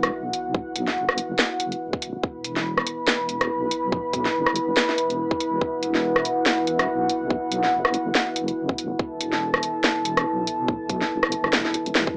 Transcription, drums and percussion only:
0.03 cross-stick medium
0.03 closed hi-hat soft
0.33 closed hi-hat medium
0.54 kick loud
0.76 closed hi-hat medium
0.88 snare soft
1.09 cross-stick medium
1.18 closed hi-hat medium
1.39 snare loud
1.60 closed hi-hat medium
1.72 closed hi-hat soft
1.93 kick loud
2.02 closed hi-hat medium
2.23 kick loud
2.44 closed hi-hat medium
2.56 snare soft
2.77 cross-stick medium
2.87 closed hi-hat medium
3.08 snare loud
3.29 closed hi-hat medium
3.41 cross-stick medium
3.41 closed hi-hat soft
3.71 closed hi-hat medium
3.92 kick loud
4.13 kick medium
4.13 closed hi-hat medium
4.26 snare soft
4.47 cross-stick medium
4.56 closed hi-hat medium
4.77 snare loud
4.89 snare soft
4.98 closed hi-hat medium
5.10 closed hi-hat soft
5.31 kick loud
5.41 closed hi-hat medium
5.61 kick loud
5.83 closed hi-hat medium
5.95 snare soft
6.16 cross-stick medium
6.25 closed hi-hat medium
6.46 snare loud
6.67 closed hi-hat medium
6.79 cross-stick medium
6.79 closed hi-hat soft
7.09 closed hi-hat medium
7.30 kick loud
7.52 closed hi-hat medium
7.64 snare soft
7.85 cross-stick medium
7.94 closed hi-hat medium
8.15 snare loud
8.36 closed hi-hat medium
8.48 closed hi-hat soft
8.69 kick loud
8.78 closed hi-hat medium
8.99 kick loud
9.21 closed hi-hat medium
9.33 snare soft
9.54 cross-stick medium
9.63 closed hi-hat medium
9.84 snare loud
10.05 closed hi-hat medium
10.17 cross-stick medium
10.17 closed hi-hat soft
10.47 closed hi-hat medium
10.68 kick loud
10.89 kick medium
10.89 closed hi-hat medium
11.02 snare soft
11.23 cross-stick medium
11.32 closed hi-hat medium
11.44 cross-stick medium
11.53 snare loud
11.65 snare soft
11.74 closed hi-hat medium
11.86 closed hi-hat soft
11.95 snare loud
12.07 kick loud

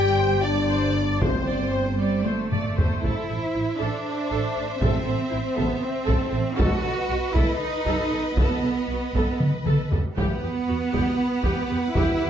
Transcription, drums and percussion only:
1.22 taiko medium
2.26 taiko high medium
2.52 taiko low-mid medium
2.78 taiko low medium
3.05 taiko medium
4.82 taiko medium
5.58 taiko medium
6.08 taiko medium
6.59 taiko medium
7.35 taiko medium
7.86 taiko medium
8.38 taiko medium
9.15 taiko medium
9.40 taiko mid medium
9.66 taiko mid medium
9.92 taiko low medium
10.18 taiko medium
10.94 taiko medium
11.44 taiko medium
11.95 taiko medium

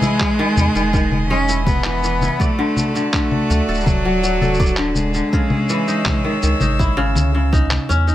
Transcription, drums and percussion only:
0.01 low conga medium
0.01 shaker soft
0.20 kick loud
0.20 clap medium
0.20 shaker soft
0.56 low conga medium
0.56 shaker medium
0.75 shaker soft
0.93 kick loud
0.93 shaker soft
1.11 low conga medium
1.49 shaker medium
1.66 kick loud
1.66 low conga medium
1.66 shaker soft
1.84 clap medium
2.03 shaker medium
2.21 low conga medium
2.21 shaker soft
2.40 kick loud
2.40 shaker soft
2.76 low conga medium
2.76 shaker medium
2.95 shaker soft
3.13 kick loud
3.13 clap medium
3.13 shaker soft
3.31 low conga medium
3.50 shaker medium
3.68 shaker soft
3.74 shaker soft
3.80 shaker soft
3.86 kick medium
3.86 low conga medium
3.86 shaker soft
4.23 shaker medium
4.41 low conga medium
4.41 shaker soft
4.54 shaker soft
4.59 kick loud
4.59 shaker soft
4.66 shaker soft
4.77 clap medium
4.95 low conga medium
4.95 shaker medium
5.14 shaker soft
5.33 kick loud
5.33 shaker soft
5.50 low conga medium
5.69 shaker medium
5.88 shaker soft
6.05 kick loud
6.05 clap medium
6.05 low conga medium
6.05 shaker soft
6.43 shaker medium
6.60 low conga medium
6.60 shaker soft
6.79 kick loud
6.79 shaker soft
7.16 low conga medium
7.16 shaker medium
7.53 kick loud
7.53 shaker soft
7.71 clap medium
7.71 low conga medium
7.90 shaker medium
8.08 shaker soft

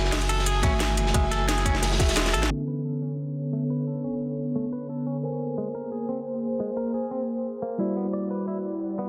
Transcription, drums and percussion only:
0.04 snare soft
0.12 snare loud
0.12 closed hi-hat medium
0.12 open hi-hat medium
0.21 closed hi-hat soft
0.21 ride soft
0.29 closed hi-hat medium
0.29 ride medium
0.39 snare soft
0.46 closed hi-hat medium
0.46 ride medium
0.63 kick loud
0.63 snare soft
0.63 closed hi-hat medium
0.63 ride medium
0.80 snare loud
0.80 closed hi-hat loud
0.80 ride medium
0.89 snare soft
0.97 closed hi-hat medium
0.97 ride medium
1.07 snare medium
1.14 kick loud
1.14 closed hi-hat medium
1.14 ride medium
1.32 snare soft
1.32 closed hi-hat medium
1.32 ride medium
1.48 snare loud
1.48 closed hi-hat medium
1.48 ride medium
1.58 snare medium
1.58 closed hi-hat soft
1.65 kick medium
1.65 closed hi-hat medium
1.65 ride medium
1.75 snare soft
1.75 ride soft
1.82 snare loud
1.82 closed hi-hat loud
1.82 open hi-hat medium
1.92 snare loud
1.92 open hi-hat medium
2.00 kick loud
2.00 snare loud
2.00 closed hi-hat medium
2.00 open hi-hat medium
2.08 snare loud
2.08 closed hi-hat soft
2.08 open hi-hat medium
2.16 snare loud
2.16 closed hi-hat loud
2.16 ride loud
2.26 snare soft
2.26 snare medium
2.26 closed hi-hat soft
2.34 closed hi-hat medium
2.34 ride medium
2.42 snare soft
2.42 snare loud

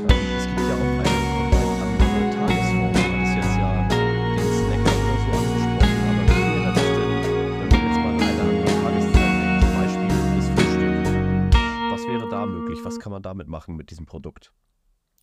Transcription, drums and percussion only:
0.09 kick medium
0.09 crash medium
0.57 hi-hat pedal medium
0.57 open hi-hat medium
1.04 snare loud
1.04 hi-hat pedal medium
1.04 open hi-hat medium
1.52 kick medium
1.52 hi-hat pedal medium
1.52 open hi-hat medium
2.00 kick medium
2.00 hi-hat pedal medium
2.00 open hi-hat medium
2.47 hi-hat pedal medium
2.47 open hi-hat medium
2.94 snare loud
2.94 hi-hat pedal medium
2.94 open hi-hat medium
3.42 hi-hat pedal medium
3.42 open hi-hat medium
3.90 hi-hat pedal medium
3.90 open hi-hat medium
4.38 hi-hat pedal medium
4.38 open hi-hat medium
4.85 snare loud
4.85 hi-hat pedal medium
4.85 open hi-hat medium
5.33 hi-hat pedal medium
5.33 open hi-hat medium
5.80 kick medium
5.80 hi-hat pedal medium
5.80 open hi-hat medium
6.28 kick medium
6.28 hi-hat pedal medium
6.28 open hi-hat medium
6.75 snare loud
6.75 hi-hat pedal medium
6.75 open hi-hat medium
7.23 hi-hat pedal medium
7.23 open hi-hat medium
7.71 kick loud
7.71 hi-hat pedal medium
7.71 open hi-hat medium
8.19 hi-hat pedal medium
8.19 open hi-hat medium
8.66 snare loud
8.66 hi-hat pedal medium
8.66 open hi-hat loud
9.14 kick medium
9.14 hi-hat pedal medium
9.14 open hi-hat medium
9.61 kick medium
9.61 hi-hat pedal medium
9.61 open hi-hat medium
10.09 hi-hat pedal medium
10.09 open hi-hat medium
10.56 snare loud
10.56 hi-hat pedal medium
10.56 open hi-hat medium
11.05 hi-hat pedal medium
11.05 open hi-hat medium
11.52 kick loud
11.52 crash medium

